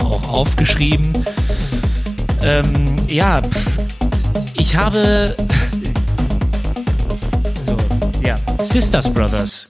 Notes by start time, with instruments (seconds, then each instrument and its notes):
0.00 synth arpeggio sound B3, kick, closed hi-hat, ride
0.12 synth arpeggio sound G#3, snare, closed hi-hat
0.23 open hi-hat, mid tom, ride
0.35 analog synth bass D#1, synth arpeggio sound G#3, closed hi-hat, ride
0.46 kick, snare, closed hi-hat, ride
0.57 analog synth bass G#2, synth arpeggio sound B3, snare, closed hi-hat
0.69 analog synth bass G#1, synth arpeggio sound G#3, open hi-hat, ride
0.81 analog synth bass G#1, closed hi-hat
0.91 synth arpeggio sound G#3, kick, closed hi-hat, mid tom, ride
1.04 closed hi-hat
1.14 analog synth bass G#1, synth arpeggio sound B3, open hi-hat, ride
1.26 synth arpeggio sound G#3, snare, closed hi-hat
1.37 kick, snare, closed hi-hat, ride
1.49 analog synth bass D#1, synth arpeggio sound G#3, closed hi-hat
1.60 open hi-hat, mid tom, ride
1.72 analog synth bass D#1, synth arpeggio sound B3, closed hi-hat
1.83 synth arpeggio sound G#3, kick, closed hi-hat, ride
1.95 closed hi-hat
2.06 synth arpeggio sound G#3, open hi-hat, ride
2.18 analog synth bass D#1, closed hi-hat
2.29 synth arpeggio sound B3, kick, snare, closed hi-hat, mid tom, ride
2.41 analog synth bass G#2, synth arpeggio sound G#3, snare, closed hi-hat
2.52 analog synth bass G#1, open hi-hat, ride
2.63 analog synth bass G#1, synth arpeggio sound G#3, snare, closed hi-hat
2.75 kick, closed hi-hat, ride
2.87 synth arpeggio sound B3, closed hi-hat, ride
2.97 analog synth bass G#1, synth arpeggio sound G#3, open hi-hat, mid tom, ride
3.10 closed hi-hat
3.20 synth arpeggio sound G#3, kick, snare, closed hi-hat, ride
3.33 analog synth bass D#1, closed hi-hat
3.43 synth arpeggio sound B3, open hi-hat
3.55 analog synth bass D#1, synth arpeggio sound G#3, snare, open hi-hat
3.66 kick, closed hi-hat, mid tom, ride
3.78 synth arpeggio sound G#3, snare, closed hi-hat
3.89 open hi-hat, ride
4.01 analog synth bass G#1, synth arpeggio sound B3, closed hi-hat, ride
4.12 synth arpeggio sound G#3, kick, snare, closed hi-hat, ride
4.24 analog synth bass G#2, closed hi-hat
4.35 synth arpeggio sound G#3, open hi-hat, mid tom, ride
4.47 closed hi-hat
4.58 synth arpeggio sound G#3, kick, closed hi-hat, ride
4.70 closed hi-hat
4.81 analog synth bass G#1, synth arpeggio sound G#3, open hi-hat, mid tom, ride
4.93 snare, closed hi-hat
5.04 synth arpeggio sound B3, kick, snare, closed hi-hat, ride
5.16 analog synth bass D#1, synth arpeggio sound G#3, closed hi-hat
5.27 open hi-hat, ride
5.39 analog synth bass D#1, synth arpeggio sound G#3, closed hi-hat
5.50 kick, closed hi-hat, mid tom, ride
5.62 synth arpeggio sound B3, closed hi-hat
5.73 synth arpeggio sound G#3, open hi-hat, ride
5.84 analog synth bass D#1, closed hi-hat
5.95 synth arpeggio sound G#3, kick, snare, closed hi-hat, ride
6.07 analog synth bass G#2, snare, closed hi-hat
6.18 analog synth bass G#1, synth arpeggio sound B3, snare, open hi-hat, mid tom, ride
6.30 analog synth bass G#1, synth arpeggio sound G#3, closed hi-hat
6.41 kick, closed hi-hat, open hi-hat
6.53 synth arpeggio sound G#3, snare, closed hi-hat, ride
6.64 analog synth bass G#1, open hi-hat
6.76 synth arpeggio sound B3, closed hi-hat, open hi-hat
6.87 synth arpeggio sound G#3, kick, snare, closed hi-hat, mid tom, ride
6.99 analog synth bass D#1, closed hi-hat
7.10 synth arpeggio sound G#3, open hi-hat
7.22 analog synth bass D#1, snare, open hi-hat
7.33 synth arpeggio sound B3, kick, closed hi-hat, ride
7.45 synth arpeggio sound G#3, snare, closed hi-hat
7.55 open hi-hat, mid tom, ride
7.67 analog synth bass D#1, synth arpeggio sound G#3, closed hi-hat, ride
7.79 kick, snare, closed hi-hat, ride
7.90 analog synth bass G#2, synth arpeggio sound B3, snare, closed hi-hat
8.02 analog synth bass G#1, synth arpeggio sound G#3, open hi-hat, ride
8.13 analog synth bass G#1, closed hi-hat
8.24 synth arpeggio sound G#3, kick, closed hi-hat, mid tom, ride
8.36 closed hi-hat
8.47 analog synth bass G#1, synth arpeggio sound B3, open hi-hat, ride
8.59 synth arpeggio sound G#3, snare, closed hi-hat
8.70 kick, snare, closed hi-hat, ride
8.82 analog synth bass D#1, synth arpeggio sound G#3, closed hi-hat
8.93 open hi-hat, mid tom, ride
9.05 analog synth bass D#1, synth arpeggio sound B3, closed hi-hat
9.16 synth arpeggio sound G#3, kick, closed hi-hat, ride
9.28 closed hi-hat
9.39 synth arpeggio sound G#3, open hi-hat, ride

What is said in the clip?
auch aufgeschrieben. Ähm, ja, ich habe so ja Sisters Brothers